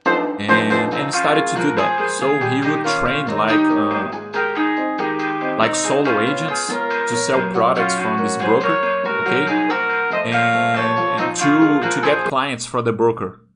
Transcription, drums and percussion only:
0.05 high timbale loud
0.05 maracas loud
0.49 high timbale loud
0.49 maracas loud
0.70 high timbale loud
0.70 maracas loud
0.91 high timbale medium
0.91 maracas medium
1.13 high timbale medium
1.13 maracas soft
1.34 maracas soft
1.55 high timbale medium
1.55 maracas medium
1.77 high timbale medium
1.77 maracas medium
1.98 high timbale medium
1.98 maracas soft
2.20 maracas soft
2.41 high timbale medium
2.41 maracas medium
2.62 high timbale medium
2.62 maracas medium
2.84 maracas soft
3.05 high timbale medium
3.05 maracas soft
3.27 maracas medium
3.48 high timbale medium
3.48 maracas medium
3.70 maracas soft
3.91 high timbale medium
3.91 low timbale medium
3.91 maracas soft
4.12 maracas medium
4.33 high timbale medium
4.33 maracas medium
4.55 high timbale medium
4.55 maracas soft
4.76 maracas soft
4.98 high timbale medium
4.98 maracas medium
5.19 high timbale medium
5.19 maracas medium
5.41 high timbale medium
5.41 maracas soft
5.62 maracas soft
5.83 high timbale medium
5.83 maracas medium
6.05 high timbale medium
6.05 maracas medium
6.26 maracas soft
6.48 high timbale medium
6.48 maracas soft
6.69 maracas medium
6.90 high timbale medium
6.90 maracas medium
7.12 maracas soft
7.33 high timbale medium
7.33 low timbale medium
7.33 maracas soft
7.54 maracas medium
7.75 high timbale medium
7.75 maracas medium
7.97 high timbale medium
7.97 maracas soft
8.17 maracas soft
8.39 high timbale medium
8.39 maracas medium
8.60 high timbale medium
8.60 maracas medium
8.83 high timbale medium
8.83 maracas soft
9.04 low timbale medium
9.04 maracas soft
9.26 high timbale medium
9.26 maracas medium
9.47 high timbale medium
9.47 maracas medium
9.69 maracas soft
9.89 high timbale medium
9.89 maracas soft
10.11 maracas medium
10.32 high timbale medium
10.32 maracas medium
10.54 maracas soft
10.74 high timbale medium
10.74 low timbale medium
10.74 maracas soft
10.96 maracas medium
11.17 high timbale medium
11.17 maracas medium
11.39 high timbale medium
11.39 maracas soft
11.61 maracas soft
11.81 high timbale medium
11.81 maracas medium
12.03 high timbale medium
12.03 maracas medium
12.24 high timbale medium
12.24 maracas soft

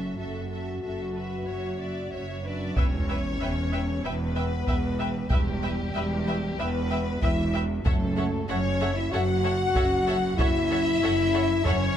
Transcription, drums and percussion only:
2.77 taiko medium
4.67 taiko medium
5.30 taiko medium
7.22 taiko medium
7.86 taiko loud
9.76 taiko medium
10.39 taiko medium
11.65 taiko low medium

